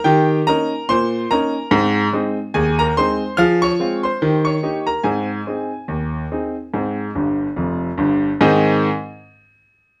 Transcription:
grand piano
0.04 D#3 G4 G5
0.47 A#3 C#4 D#4 A#4 A#5
0.89 A#2 C5 C6
1.31 A#3 C#4 D#4 A#4 A#5
1.71 G#2 C4
2.13 G#3 C4 D#4
2.54 D#2 G#4 G#5
2.79 A#4 A#5
2.97 G#3 C4 D#4 C5 C6
3.37 F3 G#4 F5 F6
3.62 C#5 C#6
3.80 G#3 C4 F4
4.03 C5 C6
4.22 D#3 G4
4.45 C#5 C#6
4.63 A#3 D#4 G4
4.87 A#4 A#5
5.03 G#2 C4 G#4 G#5
5.47 C4 D#4 G#4
5.88 D#2
6.32 C4 D#4 G#4
6.74 G#2 C4
7.15 G1 G2
7.56 F1 F2
7.98 G1 G2
8.41 G#2 D#3 C4 D#4 G#4 C5

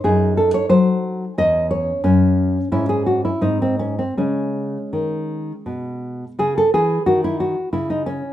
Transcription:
nylon-string guitar
0.04 F#2 D#4 G#4
0.37 A4
0.54 C#5
0.69 F#3 C5
1.38 E2 C#4 D#5
1.71 C#5
2.04 F#2 C#4
2.72 G#2 C#4 E4
2.89 G#4
3.06 F#4
3.25 E4
3.41 G#2 C4 D#4
3.62 C4
3.79 C#4
3.99 C4
4.17 C#3 G#3 C#4
4.93 D#3
5.66 B2
6.39 C#3 G#4
6.58 A4
6.74 E3 G#4
7.06 D#3 F#4
7.24 E4
7.40 F#4
7.73 C#3 E4
7.90 D#4
8.06 C#4

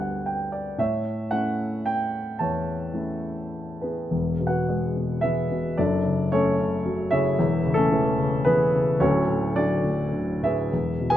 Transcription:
grand piano
Already playing: D2 G3 B3 D4 B4 D5 G5
0.00 F#5
0.26 G5
0.52 D5
0.78 A2 C#5 E5
1.31 A3 C#4 E4 F#5
1.86 G5
2.39 E2 C#5 A5
2.93 A3 C#4 E4
3.81 B3 E4 G#4 B4
4.11 E1 E2
4.40 B2
4.47 F#4 B4 F#5
4.69 G#3
4.96 B2
5.21 E3 E4 G#4 E5
5.51 B2
5.78 F#1 F#2 D4 A4 D5
6.05 C#3
6.32 A3 C#4 A4 C#5
6.59 C#3
6.86 F#3
7.11 C#3 E4 G#4 C#5 E5
7.39 E1 E2
7.65 C#3
7.74 A3 C#4 A4
7.92 E3
8.18 C#3
8.45 E3 B3 G#4 B4
8.74 C#3
9.00 D1 D2 C#4 F#4 A4 C#5
9.28 A2
9.55 F#3 D4 F#4 D5
9.84 A2
10.12 D3
10.42 A2 E4 G#4 B4 E5
10.73 E1 E2
11.00 B2
11.10 G#4 B4 G#5

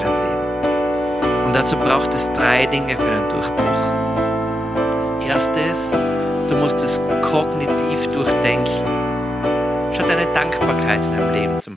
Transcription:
grand piano
Already playing: B1 B2 D4 F#4 A4 B4 D5
0.05 D4 F#4 A4 B4 D5
0.63 D4 F#4 A4 B4 D5
1.22 B1 B2 D4 F#4 A4 B4 D5
1.80 D4 F#4 A4 B4 D5
2.39 D4 F#4 A4 B4 E5
2.99 D4 F#4 A4 B4 D5
3.57 A1 A2 C4 E4 A4 C5 D#5
3.66 E5
4.16 C4 E4 A4 C5 E5
4.75 C4 E4 A4 C5 D5
5.34 C4 E4 A4 C5 E5
5.92 G1 G2 B3 E4 G4 B4 E5
6.51 B3 E4 G4 B4 D5
7.09 B3 E4 G4 B4 E5
7.68 B3 E4 G4 B4 E5
8.27 B1 B2 D4 F#4 A4 B4 D5
8.84 D4 F#4 A4 B4 D5
9.43 D4 F#4 A4 B4 D5
10.02 D4 F#4 A4 B4 D5
10.61 E2 E3 B3 E4 G4 B4 E5
11.18 B3 E4 G4 B4 E5

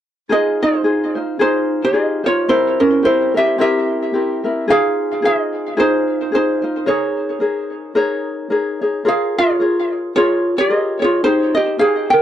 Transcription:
ukulele
0.29 D#4 F4 G#4 C5 D#5
0.63 D#4 C5
0.84 D#4 F4 G#4 C5
1.15 D#4 F4 C5
1.39 D#4 F4 G#4 C5
1.85 G4 D#5
1.93 D#4 F4 G#4 C5
2.24 D#4 F4 C5 C#5
2.48 C4 E4 G4 A#4 C5
2.80 C#4 A#4
3.03 C4 E4 G4 A#4 C5
3.34 C4 E4 A#4 E5
3.38 G4
3.58 C4 E4 G4 A#4 E5
4.13 C4 E4 G4 A#4
4.44 C4 E4 A#4
4.68 D#4 F4 G#4 C5 F5
5.22 D#4 F4 G#4 C5 D#5
5.26 G#4
5.77 D#4 F4 G#4 C5
6.32 D#4 F4 G#4 C5
6.36 D#4
6.62 D#4 F4 C5
6.86 D#4 G#4 A#4 C#5
7.40 D#4 G#4 A#4 C#5
7.95 D#4 G#4 A#4 C#5
8.50 D#4 G#4 A#4 C#5
8.82 D#4 G#4 C#5
9.05 F4 G#4 A#4 C#5 F5
9.38 F4 C#5
9.60 F4 G#4 A#4 C#5
10.16 F4 G#4 A#4 C#5
10.58 G4 D5
10.70 F4 G#4 A#4 C#5
10.75 D#5
11.00 F4 G#4 C#5
11.04 F4
11.24 D#4 G4 G#4 C5
11.55 G4 D#5
11.78 D#4 G4 G#4 C5 F5
12.10 A#4 G5

